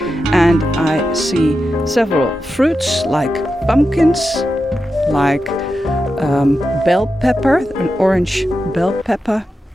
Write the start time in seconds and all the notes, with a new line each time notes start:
0.06 D#3 C#4
0.12 C4
0.24 G#1 G#3 D#4
0.49 G3 D#4
0.60 D#3 C4 D#4 G#4 C5
0.64 C4
0.73 F3 C#4
0.87 G3 D#4
0.98 G#3 C4 D#4 F4 G#4 C5
1.18 A#3 G4
1.36 D#2 C4 G#4
1.73 C4 D#4 G#4 C5
2.10 C4 D#4 G#4 C5
2.49 F2
2.69 C5
2.86 G#3 C4 F4 G4 D#5
3.06 F5
3.24 G#3 C4 F4 G4
3.45 F5
3.62 C2 E5
3.81 G4
3.98 G3 C4 E4 G4 F5
4.19 E5
4.34 G3 C4 E4 G4 C5
4.72 G1
4.93 D5
5.10 G3 B3 D4 G4
5.15 F#4
5.31 G4
5.47 G3 B3 D4 G4 A4
5.69 G4
5.84 C2 G3 C4 F4 G4 F5
6.06 A#4
6.22 C2 G3 C4 E4 G4 G#4
6.45 G4
6.60 G3 C4 E4 G4 E5
6.99 G#1
7.21 D#5
7.36 G#3 C4 D#4 G4 G#4
7.58 G#4
7.74 G#3 C4 D#4 G#4 A#4
7.96 G#4
8.12 G1
8.34 F#4
8.50 G3 B3 D4 G4
8.73 A4
8.87 G3 B3 D4 G4 B4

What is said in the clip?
and I see several fruits like pumpkins, like um, bell pepper, an orange bell pepper,